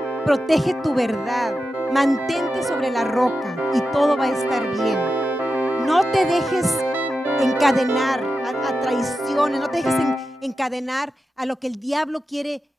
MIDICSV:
0, 0, Header, 1, 6, 480
1, 0, Start_track
1, 0, Key_signature, 0, "major"
1, 0, Tempo, 614125
1, 1837, Time_signature, 4, 2, 24, 8
1, 5664, Tempo, 652174
1, 9026, End_track
2, 0, Start_track
2, 0, Title_t, "Flute"
2, 0, Program_c, 0, 73
2, 17, Note_on_c, 0, 79, 67
2, 140, Note_on_c, 0, 84, 66
2, 152, Note_off_c, 0, 79, 0
2, 258, Note_on_c, 0, 79, 64
2, 270, Note_off_c, 0, 84, 0
2, 378, Note_off_c, 0, 79, 0
2, 383, Note_on_c, 0, 84, 67
2, 505, Note_on_c, 0, 79, 62
2, 517, Note_off_c, 0, 84, 0
2, 622, Note_on_c, 0, 84, 63
2, 634, Note_off_c, 0, 79, 0
2, 755, Note_on_c, 0, 79, 64
2, 767, Note_off_c, 0, 84, 0
2, 861, Note_off_c, 0, 79, 0
2, 866, Note_on_c, 0, 84, 74
2, 995, Note_on_c, 0, 79, 74
2, 1006, Note_off_c, 0, 84, 0
2, 1114, Note_on_c, 0, 84, 77
2, 1125, Note_off_c, 0, 79, 0
2, 1240, Note_on_c, 0, 79, 67
2, 1252, Note_off_c, 0, 84, 0
2, 1346, Note_off_c, 0, 79, 0
2, 1351, Note_on_c, 0, 84, 71
2, 1466, Note_on_c, 0, 79, 70
2, 1477, Note_off_c, 0, 84, 0
2, 1596, Note_on_c, 0, 84, 68
2, 1608, Note_off_c, 0, 79, 0
2, 1711, Note_on_c, 0, 79, 72
2, 1723, Note_off_c, 0, 84, 0
2, 1834, Note_off_c, 0, 79, 0
2, 1842, Note_on_c, 0, 83, 81
2, 1954, Note_on_c, 0, 79, 73
2, 1966, Note_off_c, 0, 83, 0
2, 2073, Note_on_c, 0, 83, 67
2, 2084, Note_off_c, 0, 79, 0
2, 2194, Note_on_c, 0, 79, 70
2, 2205, Note_off_c, 0, 83, 0
2, 2307, Note_off_c, 0, 79, 0
2, 2311, Note_on_c, 0, 83, 75
2, 2440, Note_on_c, 0, 79, 70
2, 2451, Note_off_c, 0, 83, 0
2, 2559, Note_on_c, 0, 83, 74
2, 2571, Note_off_c, 0, 79, 0
2, 2678, Note_on_c, 0, 79, 67
2, 2690, Note_off_c, 0, 83, 0
2, 2790, Note_off_c, 0, 79, 0
2, 2795, Note_on_c, 0, 83, 86
2, 2911, Note_on_c, 0, 79, 78
2, 2923, Note_off_c, 0, 83, 0
2, 3022, Note_on_c, 0, 83, 84
2, 3034, Note_off_c, 0, 79, 0
2, 3145, Note_on_c, 0, 79, 77
2, 3156, Note_off_c, 0, 83, 0
2, 3258, Note_off_c, 0, 79, 0
2, 3262, Note_on_c, 0, 83, 86
2, 3369, Note_on_c, 0, 79, 81
2, 3381, Note_off_c, 0, 83, 0
2, 3496, Note_on_c, 0, 83, 79
2, 3508, Note_off_c, 0, 79, 0
2, 3597, Note_on_c, 0, 79, 82
2, 3609, Note_off_c, 0, 83, 0
2, 3710, Note_off_c, 0, 79, 0
2, 3714, Note_on_c, 0, 84, 94
2, 3839, Note_on_c, 0, 79, 83
2, 3851, Note_off_c, 0, 84, 0
2, 3955, Note_on_c, 0, 84, 77
2, 3967, Note_off_c, 0, 79, 0
2, 4070, Note_on_c, 0, 79, 82
2, 4081, Note_off_c, 0, 84, 0
2, 4193, Note_off_c, 0, 79, 0
2, 4197, Note_on_c, 0, 84, 85
2, 4306, Note_on_c, 0, 79, 78
2, 4318, Note_off_c, 0, 84, 0
2, 4438, Note_on_c, 0, 84, 86
2, 4450, Note_off_c, 0, 79, 0
2, 4559, Note_on_c, 0, 79, 78
2, 4571, Note_off_c, 0, 84, 0
2, 4684, Note_off_c, 0, 79, 0
2, 4688, Note_on_c, 0, 84, 97
2, 4799, Note_on_c, 0, 79, 84
2, 4811, Note_off_c, 0, 84, 0
2, 4920, Note_on_c, 0, 84, 88
2, 4932, Note_off_c, 0, 79, 0
2, 5051, Note_on_c, 0, 79, 82
2, 5063, Note_off_c, 0, 84, 0
2, 5162, Note_off_c, 0, 79, 0
2, 5166, Note_on_c, 0, 84, 91
2, 5306, Note_on_c, 0, 79, 87
2, 5318, Note_off_c, 0, 84, 0
2, 5429, Note_on_c, 0, 84, 79
2, 5440, Note_off_c, 0, 79, 0
2, 5550, Note_on_c, 0, 79, 85
2, 5562, Note_off_c, 0, 84, 0
2, 5667, Note_off_c, 0, 79, 0
2, 5679, Note_on_c, 0, 83, 88
2, 5792, Note_on_c, 0, 79, 82
2, 5803, Note_off_c, 0, 83, 0
2, 5908, Note_on_c, 0, 83, 80
2, 5919, Note_off_c, 0, 79, 0
2, 6017, Note_on_c, 0, 79, 74
2, 6028, Note_off_c, 0, 83, 0
2, 6133, Note_off_c, 0, 79, 0
2, 6139, Note_on_c, 0, 83, 88
2, 6260, Note_on_c, 0, 79, 77
2, 6271, Note_off_c, 0, 83, 0
2, 6376, Note_on_c, 0, 83, 80
2, 6387, Note_off_c, 0, 79, 0
2, 6499, Note_on_c, 0, 79, 73
2, 6510, Note_off_c, 0, 83, 0
2, 6612, Note_off_c, 0, 79, 0
2, 6620, Note_on_c, 0, 83, 85
2, 6738, Note_on_c, 0, 79, 76
2, 6749, Note_off_c, 0, 83, 0
2, 6858, Note_on_c, 0, 83, 80
2, 6869, Note_off_c, 0, 79, 0
2, 6990, Note_on_c, 0, 79, 70
2, 7001, Note_off_c, 0, 83, 0
2, 7096, Note_off_c, 0, 79, 0
2, 7100, Note_on_c, 0, 83, 70
2, 7226, Note_on_c, 0, 79, 68
2, 7237, Note_off_c, 0, 83, 0
2, 7344, Note_on_c, 0, 83, 69
2, 7355, Note_off_c, 0, 79, 0
2, 7476, Note_on_c, 0, 79, 70
2, 7487, Note_off_c, 0, 83, 0
2, 7584, Note_off_c, 0, 79, 0
2, 7588, Note_on_c, 0, 79, 99
2, 7855, Note_off_c, 0, 79, 0
2, 9026, End_track
3, 0, Start_track
3, 0, Title_t, "Oboe"
3, 0, Program_c, 1, 68
3, 35, Note_on_c, 1, 72, 68
3, 149, Note_on_c, 1, 76, 73
3, 161, Note_off_c, 1, 72, 0
3, 264, Note_on_c, 1, 72, 65
3, 276, Note_off_c, 1, 76, 0
3, 380, Note_off_c, 1, 72, 0
3, 385, Note_on_c, 1, 76, 67
3, 494, Note_on_c, 1, 72, 66
3, 506, Note_off_c, 1, 76, 0
3, 614, Note_on_c, 1, 76, 72
3, 626, Note_off_c, 1, 72, 0
3, 745, Note_on_c, 1, 72, 67
3, 757, Note_off_c, 1, 76, 0
3, 865, Note_off_c, 1, 72, 0
3, 870, Note_on_c, 1, 76, 72
3, 986, Note_on_c, 1, 72, 64
3, 998, Note_off_c, 1, 76, 0
3, 1110, Note_on_c, 1, 76, 73
3, 1122, Note_off_c, 1, 72, 0
3, 1227, Note_on_c, 1, 72, 66
3, 1239, Note_off_c, 1, 76, 0
3, 1347, Note_off_c, 1, 72, 0
3, 1352, Note_on_c, 1, 76, 76
3, 1466, Note_on_c, 1, 72, 74
3, 1478, Note_off_c, 1, 76, 0
3, 1585, Note_on_c, 1, 76, 75
3, 1597, Note_off_c, 1, 72, 0
3, 1703, Note_on_c, 1, 72, 67
3, 1714, Note_off_c, 1, 76, 0
3, 1812, Note_off_c, 1, 72, 0
3, 1816, Note_on_c, 1, 77, 79
3, 1935, Note_on_c, 1, 74, 73
3, 1946, Note_off_c, 1, 77, 0
3, 2065, Note_on_c, 1, 77, 76
3, 2077, Note_off_c, 1, 74, 0
3, 2191, Note_on_c, 1, 74, 70
3, 2202, Note_off_c, 1, 77, 0
3, 2307, Note_off_c, 1, 74, 0
3, 2312, Note_on_c, 1, 77, 71
3, 2434, Note_on_c, 1, 74, 71
3, 2446, Note_off_c, 1, 77, 0
3, 2551, Note_on_c, 1, 77, 76
3, 2563, Note_off_c, 1, 74, 0
3, 2665, Note_on_c, 1, 74, 79
3, 2677, Note_off_c, 1, 77, 0
3, 2784, Note_off_c, 1, 74, 0
3, 2788, Note_on_c, 1, 77, 80
3, 2914, Note_on_c, 1, 74, 76
3, 2925, Note_off_c, 1, 77, 0
3, 3017, Note_on_c, 1, 77, 84
3, 3028, Note_off_c, 1, 74, 0
3, 3127, Note_on_c, 1, 74, 75
3, 3138, Note_off_c, 1, 77, 0
3, 3250, Note_off_c, 1, 74, 0
3, 3254, Note_on_c, 1, 77, 89
3, 3377, Note_on_c, 1, 74, 81
3, 3389, Note_off_c, 1, 77, 0
3, 3500, Note_on_c, 1, 77, 88
3, 3511, Note_off_c, 1, 74, 0
3, 3623, Note_on_c, 1, 74, 79
3, 3634, Note_off_c, 1, 77, 0
3, 3735, Note_off_c, 1, 74, 0
3, 3741, Note_on_c, 1, 76, 92
3, 3853, Note_on_c, 1, 72, 89
3, 3864, Note_off_c, 1, 76, 0
3, 3966, Note_on_c, 1, 76, 81
3, 3977, Note_off_c, 1, 72, 0
3, 4089, Note_on_c, 1, 72, 76
3, 4101, Note_off_c, 1, 76, 0
3, 4206, Note_off_c, 1, 72, 0
3, 4212, Note_on_c, 1, 76, 87
3, 4332, Note_on_c, 1, 72, 80
3, 4344, Note_off_c, 1, 76, 0
3, 4444, Note_on_c, 1, 76, 88
3, 4456, Note_off_c, 1, 72, 0
3, 4572, Note_on_c, 1, 72, 87
3, 4584, Note_off_c, 1, 76, 0
3, 4682, Note_off_c, 1, 72, 0
3, 4687, Note_on_c, 1, 76, 90
3, 4813, Note_on_c, 1, 72, 79
3, 4825, Note_off_c, 1, 76, 0
3, 4938, Note_on_c, 1, 76, 90
3, 4950, Note_off_c, 1, 72, 0
3, 5060, Note_on_c, 1, 72, 78
3, 5072, Note_off_c, 1, 76, 0
3, 5179, Note_off_c, 1, 72, 0
3, 5186, Note_on_c, 1, 76, 90
3, 5308, Note_on_c, 1, 72, 85
3, 5320, Note_off_c, 1, 76, 0
3, 5429, Note_on_c, 1, 76, 84
3, 5440, Note_off_c, 1, 72, 0
3, 5551, Note_on_c, 1, 72, 82
3, 5562, Note_off_c, 1, 76, 0
3, 5667, Note_off_c, 1, 72, 0
3, 5680, Note_on_c, 1, 77, 96
3, 5788, Note_on_c, 1, 74, 84
3, 5799, Note_off_c, 1, 77, 0
3, 5905, Note_on_c, 1, 77, 86
3, 5916, Note_off_c, 1, 74, 0
3, 6024, Note_on_c, 1, 74, 75
3, 6035, Note_off_c, 1, 77, 0
3, 6124, Note_off_c, 1, 74, 0
3, 6129, Note_on_c, 1, 77, 81
3, 6256, Note_on_c, 1, 74, 76
3, 6267, Note_off_c, 1, 77, 0
3, 6383, Note_on_c, 1, 77, 82
3, 6394, Note_off_c, 1, 74, 0
3, 6495, Note_on_c, 1, 74, 76
3, 6506, Note_off_c, 1, 77, 0
3, 6607, Note_off_c, 1, 74, 0
3, 6611, Note_on_c, 1, 77, 86
3, 6722, Note_on_c, 1, 74, 73
3, 6733, Note_off_c, 1, 77, 0
3, 6848, Note_on_c, 1, 77, 73
3, 6859, Note_off_c, 1, 74, 0
3, 6965, Note_on_c, 1, 74, 66
3, 6976, Note_off_c, 1, 77, 0
3, 7082, Note_off_c, 1, 74, 0
3, 7086, Note_on_c, 1, 77, 75
3, 7218, Note_on_c, 1, 74, 70
3, 7229, Note_off_c, 1, 77, 0
3, 7342, Note_on_c, 1, 77, 67
3, 7353, Note_off_c, 1, 74, 0
3, 7466, Note_on_c, 1, 74, 64
3, 7477, Note_off_c, 1, 77, 0
3, 7581, Note_off_c, 1, 74, 0
3, 7586, Note_on_c, 1, 76, 101
3, 7795, Note_off_c, 1, 76, 0
3, 9026, End_track
4, 0, Start_track
4, 0, Title_t, "Clarinet"
4, 0, Program_c, 2, 71
4, 0, Note_on_c, 2, 69, 102
4, 383, Note_on_c, 2, 67, 96
4, 395, Note_off_c, 2, 69, 0
4, 871, Note_off_c, 2, 67, 0
4, 874, Note_on_c, 2, 72, 110
4, 1236, Note_on_c, 2, 71, 96
4, 1248, Note_off_c, 2, 72, 0
4, 1352, Note_off_c, 2, 71, 0
4, 1357, Note_on_c, 2, 72, 109
4, 1592, Note_off_c, 2, 72, 0
4, 1595, Note_on_c, 2, 76, 106
4, 1825, Note_on_c, 2, 74, 118
4, 1837, Note_off_c, 2, 76, 0
4, 2066, Note_off_c, 2, 74, 0
4, 2071, Note_on_c, 2, 71, 114
4, 2179, Note_off_c, 2, 71, 0
4, 2310, Note_on_c, 2, 67, 114
4, 2418, Note_off_c, 2, 67, 0
4, 2551, Note_on_c, 2, 65, 101
4, 2658, Note_off_c, 2, 65, 0
4, 2789, Note_on_c, 2, 67, 116
4, 3136, Note_off_c, 2, 67, 0
4, 3151, Note_on_c, 2, 69, 109
4, 3259, Note_on_c, 2, 67, 126
4, 3271, Note_off_c, 2, 69, 0
4, 3734, Note_on_c, 2, 69, 127
4, 3745, Note_off_c, 2, 67, 0
4, 4214, Note_on_c, 2, 67, 121
4, 4226, Note_off_c, 2, 69, 0
4, 4680, Note_off_c, 2, 67, 0
4, 4684, Note_on_c, 2, 72, 127
4, 5061, Note_on_c, 2, 71, 117
4, 5073, Note_off_c, 2, 72, 0
4, 5175, Note_off_c, 2, 71, 0
4, 5180, Note_on_c, 2, 72, 123
4, 5415, Note_off_c, 2, 72, 0
4, 5424, Note_on_c, 2, 76, 124
4, 5532, Note_off_c, 2, 76, 0
4, 5661, Note_on_c, 2, 74, 127
4, 5884, Note_off_c, 2, 74, 0
4, 5889, Note_on_c, 2, 71, 127
4, 6123, Note_off_c, 2, 71, 0
4, 6132, Note_on_c, 2, 69, 127
4, 6239, Note_off_c, 2, 69, 0
4, 6368, Note_on_c, 2, 67, 111
4, 6601, Note_on_c, 2, 69, 119
4, 6612, Note_off_c, 2, 67, 0
4, 6966, Note_on_c, 2, 71, 101
4, 6977, Note_off_c, 2, 69, 0
4, 7085, Note_on_c, 2, 67, 105
4, 7096, Note_off_c, 2, 71, 0
4, 7566, Note_off_c, 2, 67, 0
4, 7571, Note_on_c, 2, 72, 107
4, 7786, Note_off_c, 2, 72, 0
4, 9026, End_track
5, 0, Start_track
5, 0, Title_t, "French horn"
5, 0, Program_c, 3, 60
5, 29, Note_on_c, 3, 60, 66
5, 155, Note_on_c, 3, 64, 67
5, 166, Note_off_c, 3, 60, 0
5, 274, Note_on_c, 3, 60, 65
5, 286, Note_off_c, 3, 64, 0
5, 392, Note_off_c, 3, 60, 0
5, 396, Note_on_c, 3, 64, 72
5, 514, Note_on_c, 3, 60, 69
5, 526, Note_off_c, 3, 64, 0
5, 642, Note_on_c, 3, 64, 69
5, 654, Note_off_c, 3, 60, 0
5, 751, Note_on_c, 3, 60, 66
5, 763, Note_off_c, 3, 64, 0
5, 872, Note_off_c, 3, 60, 0
5, 884, Note_on_c, 3, 64, 73
5, 993, Note_on_c, 3, 60, 64
5, 1005, Note_off_c, 3, 64, 0
5, 1123, Note_on_c, 3, 64, 70
5, 1135, Note_off_c, 3, 60, 0
5, 1242, Note_on_c, 3, 60, 73
5, 1254, Note_off_c, 3, 64, 0
5, 1359, Note_off_c, 3, 60, 0
5, 1373, Note_on_c, 3, 64, 77
5, 1489, Note_on_c, 3, 60, 71
5, 1500, Note_off_c, 3, 64, 0
5, 1601, Note_on_c, 3, 64, 68
5, 1612, Note_off_c, 3, 60, 0
5, 1716, Note_on_c, 3, 60, 69
5, 1728, Note_off_c, 3, 64, 0
5, 1837, Note_off_c, 3, 60, 0
5, 1844, Note_on_c, 3, 62, 87
5, 1961, Note_on_c, 3, 59, 73
5, 1973, Note_off_c, 3, 62, 0
5, 2089, Note_on_c, 3, 62, 71
5, 2100, Note_off_c, 3, 59, 0
5, 2204, Note_on_c, 3, 59, 75
5, 2216, Note_off_c, 3, 62, 0
5, 2313, Note_off_c, 3, 59, 0
5, 2317, Note_on_c, 3, 62, 82
5, 2441, Note_on_c, 3, 59, 73
5, 2453, Note_off_c, 3, 62, 0
5, 2554, Note_on_c, 3, 62, 78
5, 2566, Note_off_c, 3, 59, 0
5, 2684, Note_on_c, 3, 59, 71
5, 2696, Note_off_c, 3, 62, 0
5, 2790, Note_off_c, 3, 59, 0
5, 2794, Note_on_c, 3, 62, 80
5, 2921, Note_on_c, 3, 59, 71
5, 2933, Note_off_c, 3, 62, 0
5, 3043, Note_on_c, 3, 62, 79
5, 3055, Note_off_c, 3, 59, 0
5, 3167, Note_on_c, 3, 59, 76
5, 3178, Note_off_c, 3, 62, 0
5, 3273, Note_off_c, 3, 59, 0
5, 3287, Note_on_c, 3, 62, 89
5, 3399, Note_on_c, 3, 59, 78
5, 3411, Note_off_c, 3, 62, 0
5, 3513, Note_on_c, 3, 62, 75
5, 3525, Note_off_c, 3, 59, 0
5, 3637, Note_on_c, 3, 59, 83
5, 3648, Note_off_c, 3, 62, 0
5, 3733, Note_off_c, 3, 59, 0
5, 3737, Note_on_c, 3, 64, 102
5, 3859, Note_on_c, 3, 60, 86
5, 3871, Note_off_c, 3, 64, 0
5, 3973, Note_on_c, 3, 64, 79
5, 3985, Note_off_c, 3, 60, 0
5, 4079, Note_on_c, 3, 60, 82
5, 4091, Note_off_c, 3, 64, 0
5, 4201, Note_off_c, 3, 60, 0
5, 4219, Note_on_c, 3, 64, 90
5, 4331, Note_on_c, 3, 60, 83
5, 4343, Note_off_c, 3, 64, 0
5, 4449, Note_on_c, 3, 64, 91
5, 4461, Note_off_c, 3, 60, 0
5, 4571, Note_on_c, 3, 60, 85
5, 4583, Note_off_c, 3, 64, 0
5, 4690, Note_off_c, 3, 60, 0
5, 4699, Note_on_c, 3, 64, 86
5, 4815, Note_on_c, 3, 60, 77
5, 4827, Note_off_c, 3, 64, 0
5, 4939, Note_on_c, 3, 64, 81
5, 4951, Note_off_c, 3, 60, 0
5, 5065, Note_on_c, 3, 60, 83
5, 5077, Note_off_c, 3, 64, 0
5, 5181, Note_off_c, 3, 60, 0
5, 5187, Note_on_c, 3, 64, 92
5, 5299, Note_on_c, 3, 60, 83
5, 5311, Note_off_c, 3, 64, 0
5, 5416, Note_on_c, 3, 64, 78
5, 5428, Note_off_c, 3, 60, 0
5, 5545, Note_on_c, 3, 60, 87
5, 5557, Note_off_c, 3, 64, 0
5, 5664, Note_off_c, 3, 60, 0
5, 5668, Note_on_c, 3, 62, 99
5, 5778, Note_on_c, 3, 59, 85
5, 5789, Note_off_c, 3, 62, 0
5, 5893, Note_on_c, 3, 62, 80
5, 5904, Note_off_c, 3, 59, 0
5, 6005, Note_on_c, 3, 59, 80
5, 6016, Note_off_c, 3, 62, 0
5, 6124, Note_off_c, 3, 59, 0
5, 6129, Note_on_c, 3, 62, 85
5, 6255, Note_on_c, 3, 59, 77
5, 6266, Note_off_c, 3, 62, 0
5, 6372, Note_on_c, 3, 62, 83
5, 6383, Note_off_c, 3, 59, 0
5, 6496, Note_on_c, 3, 59, 75
5, 6507, Note_off_c, 3, 62, 0
5, 6610, Note_off_c, 3, 59, 0
5, 6619, Note_on_c, 3, 62, 81
5, 6733, Note_on_c, 3, 59, 73
5, 6744, Note_off_c, 3, 62, 0
5, 6850, Note_on_c, 3, 62, 77
5, 6861, Note_off_c, 3, 59, 0
5, 6969, Note_on_c, 3, 59, 78
5, 6980, Note_off_c, 3, 62, 0
5, 7084, Note_off_c, 3, 59, 0
5, 7089, Note_on_c, 3, 62, 76
5, 7206, Note_on_c, 3, 59, 69
5, 7217, Note_off_c, 3, 62, 0
5, 7328, Note_on_c, 3, 62, 69
5, 7339, Note_off_c, 3, 59, 0
5, 7456, Note_on_c, 3, 59, 64
5, 7467, Note_off_c, 3, 62, 0
5, 7567, Note_off_c, 3, 59, 0
5, 7572, Note_on_c, 3, 60, 110
5, 7787, Note_off_c, 3, 60, 0
5, 9026, End_track
6, 0, Start_track
6, 0, Title_t, "Bassoon"
6, 0, Program_c, 4, 70
6, 0, Note_on_c, 4, 48, 95
6, 328, Note_off_c, 4, 48, 0
6, 383, Note_on_c, 4, 48, 88
6, 813, Note_off_c, 4, 48, 0
6, 871, Note_on_c, 4, 48, 90
6, 1297, Note_off_c, 4, 48, 0
6, 1353, Note_on_c, 4, 48, 89
6, 1779, Note_off_c, 4, 48, 0
6, 1835, Note_on_c, 4, 48, 100
6, 2258, Note_off_c, 4, 48, 0
6, 2317, Note_on_c, 4, 48, 101
6, 2735, Note_off_c, 4, 48, 0
6, 2796, Note_on_c, 4, 48, 99
6, 3209, Note_off_c, 4, 48, 0
6, 3266, Note_on_c, 4, 48, 101
6, 3677, Note_off_c, 4, 48, 0
6, 3737, Note_on_c, 4, 48, 115
6, 4151, Note_off_c, 4, 48, 0
6, 4210, Note_on_c, 4, 48, 109
6, 4632, Note_off_c, 4, 48, 0
6, 4683, Note_on_c, 4, 48, 113
6, 5045, Note_off_c, 4, 48, 0
6, 5175, Note_on_c, 4, 48, 101
6, 5604, Note_off_c, 4, 48, 0
6, 5665, Note_on_c, 4, 48, 121
6, 6077, Note_off_c, 4, 48, 0
6, 6129, Note_on_c, 4, 48, 99
6, 6548, Note_off_c, 4, 48, 0
6, 6608, Note_on_c, 4, 48, 105
6, 7033, Note_off_c, 4, 48, 0
6, 7090, Note_on_c, 4, 48, 91
6, 7524, Note_off_c, 4, 48, 0
6, 7582, Note_on_c, 4, 48, 110
6, 7793, Note_off_c, 4, 48, 0
6, 9026, End_track
0, 0, End_of_file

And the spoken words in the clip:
protege tu verdad, mantente sobre la roca y todo va a estar bien. No te dejes encadenar a, traiciones, no te dejes encadenar a lo que el diablo quiere